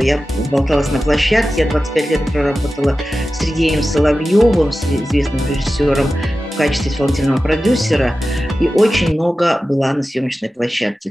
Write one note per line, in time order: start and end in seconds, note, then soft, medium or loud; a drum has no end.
0.00 9.12 B4 medium
0.00 3.93 F#5 medium
0.00 3.93 A5 medium
0.00 kick loud
0.00 snare loud
0.00 closed hi-hat medium
0.16 muted clean electric guitar stroke soft
0.29 0.41 B1 medium
0.29 0.43 A3 medium
0.29 0.43 D4 medium
0.29 0.43 F#4 medium
0.29 0.43 B4 medium
0.29 open hi-hat loud
0.45 closed hi-hat medium
0.45 low conga medium
0.57 0.70 F#1 soft
0.57 kick loud
0.57 closed hi-hat medium
0.73 0.95 F#1 loud
0.73 0.93 D4 loud
0.73 0.94 A4 medium
0.73 0.94 D5 loud
0.85 0.99 A3 medium
0.85 0.99 D4 medium
0.85 1.00 F#4 medium
0.85 1.00 B4 loud
0.85 open hi-hat loud
0.85 low conga medium
1.01 1.53 F#1 medium
1.01 closed hi-hat medium
1.14 1.30 D4 medium
1.14 1.30 A4 medium
1.14 1.30 B4 medium
1.14 kick loud
1.14 snare loud
1.14 closed hi-hat soft
1.30 low conga loud
1.41 2.52 A3 medium
1.41 2.53 D4 medium
1.41 2.53 F#4 medium
1.41 2.53 B4 loud
1.41 muted clean electric guitar stroke soft
1.41 open hi-hat medium
1.58 1.68 B1 loud
1.58 closed hi-hat medium
1.70 1.83 B1 loud
1.70 1.92 D4 loud
1.70 1.93 A4 medium
1.70 1.93 B4 loud
1.70 kick loud
1.70 closed hi-hat soft
1.99 open hi-hat loud
2.14 2.25 F#1 medium
2.14 2.27 D4 medium
2.14 2.27 A4 medium
2.14 2.28 B4 medium
2.14 closed hi-hat medium
2.14 high conga medium
2.27 kick loud
2.27 snare loud
2.27 closed hi-hat soft
2.43 muted clean electric guitar stroke soft
2.55 2.68 B1 medium
2.55 2.69 A3 medium
2.55 2.69 D4 medium
2.55 2.69 F#4 medium
2.55 2.70 B4 medium
2.55 kick medium
2.55 open hi-hat loud
2.71 closed hi-hat medium
2.84 kick loud
2.84 closed hi-hat medium
2.99 3.10 B1 soft
2.99 3.20 D4 loud
2.99 3.20 A4 loud
2.99 3.20 C#5 loud
3.12 3.24 B1 medium
3.12 3.26 A3 loud
3.12 3.26 D4 medium
3.12 3.26 F#4 medium
3.12 3.26 B4 loud
3.12 open hi-hat loud
3.28 3.38 A1 soft
3.28 closed hi-hat medium
3.40 3.63 A1 medium
3.40 3.56 D4 medium
3.40 3.56 A4 medium
3.40 3.57 B4 medium
3.40 kick loud
3.40 snare loud
3.40 closed hi-hat soft
3.68 3.92 F#1 medium
3.68 4.79 G3 medium
3.68 4.79 D4 medium
3.68 4.79 E4 medium
3.68 4.80 B4 loud
3.68 muted clean electric guitar stroke soft
3.68 open hi-hat loud
3.85 closed hi-hat medium
3.97 4.09 E2 loud
3.97 4.19 E4 loud
3.97 4.19 G4 loud
3.97 4.19 D5 loud
3.97 8.46 E5 medium
3.97 8.46 G5 medium
3.97 kick loud
3.97 closed hi-hat soft
4.25 open hi-hat loud
4.41 4.51 B1 medium
4.41 4.53 E4 medium
4.41 4.54 G4 medium
4.41 4.54 D5 medium
4.41 closed hi-hat medium
4.41 high conga medium
4.53 kick loud
4.53 snare loud
4.53 closed hi-hat soft
4.69 muted clean electric guitar stroke soft
4.82 4.94 E2 medium
4.82 4.96 G3 medium
4.82 4.96 D4 medium
4.82 4.96 E4 medium
4.82 4.96 B4 medium
4.82 open hi-hat loud
4.97 closed hi-hat medium
4.97 low conga medium
5.10 5.23 B1 soft
5.10 kick loud
5.10 closed hi-hat soft
5.25 5.48 B1 loud
5.25 5.46 E4 loud
5.25 5.47 G4 loud
5.25 5.47 D5 loud
5.38 5.52 G3 loud
5.38 5.52 D4 medium
5.38 5.53 E4 medium
5.38 5.53 B4 loud
5.38 open hi-hat loud
5.38 low conga medium
5.54 6.06 E1 medium
5.54 closed hi-hat medium
5.67 5.82 E4 medium
5.67 5.83 G4 medium
5.67 5.83 D5 medium
5.67 kick loud
5.67 snare loud
5.67 closed hi-hat soft
5.83 low conga medium
5.94 7.05 G3 medium
5.94 7.05 D4 medium
5.94 7.06 E4 medium
5.94 7.06 B4 loud
5.94 muted clean electric guitar stroke soft
5.94 open hi-hat loud
6.11 6.21 E2 loud
6.11 closed hi-hat medium
6.23 6.36 E2 medium
6.23 6.45 E4 loud
6.23 6.46 G4 medium
6.23 6.46 C#5 loud
6.23 kick loud
6.23 closed hi-hat soft
6.52 open hi-hat loud
6.67 6.77 B1 medium
6.67 6.80 E4 medium
6.67 6.80 G4 medium
6.67 6.80 D5 medium
6.67 closed hi-hat medium
6.67 high conga medium
6.80 kick loud
6.80 snare loud
6.80 closed hi-hat soft
6.95 muted clean electric guitar stroke soft
7.08 7.21 E2 medium
7.08 7.22 G3 medium
7.08 7.22 D4 medium
7.08 7.22 E4 medium
7.08 7.22 B4 medium
7.08 kick medium
7.08 open hi-hat loud
7.24 closed hi-hat medium
7.37 kick loud
7.37 closed hi-hat soft
7.52 7.62 D2 soft
7.52 7.73 E4 loud
7.52 7.73 G4 loud
7.52 7.73 D5 loud
7.64 7.77 D2 medium
7.64 7.78 G3 medium
7.64 7.79 D4 medium
7.64 7.79 E4 medium
7.64 7.79 B4 loud
7.64 open hi-hat loud
7.80 8.10 A2 loud
7.80 closed hi-hat medium
7.93 8.09 E4 medium
7.93 8.09 G4 medium
7.93 8.09 D5 medium
7.93 kick loud
7.93 snare loud
7.93 closed hi-hat soft
8.09 8.46 B1 loud
8.21 9.12 A3 medium
8.21 9.12 D4 medium
8.21 9.12 F#4 medium
8.21 9.12 B4 loud
8.21 muted clean electric guitar stroke soft
8.21 open hi-hat loud
8.37 closed hi-hat medium
8.37 low conga medium
8.50 8.62 B1 loud
8.50 8.72 D4 loud
8.50 8.72 A4 medium
8.50 8.72 B4 loud
8.50 9.12 F#5 medium
8.50 9.12 A5 medium
8.50 kick loud
8.50 closed hi-hat soft
8.78 open hi-hat loud
8.94 9.04 F#1 medium
8.94 9.06 D4 medium
8.94 9.07 A4 medium
8.94 9.07 B4 medium
8.94 closed hi-hat medium
8.94 high conga medium
9.06 kick loud
9.06 snare loud
9.06 closed hi-hat soft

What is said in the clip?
Я болталась на площадке, я 25 лет проработала с Сергеем Соловьевым, с известным режиссером качестве исполнительного продюсера и очень много была на съемочной площадке.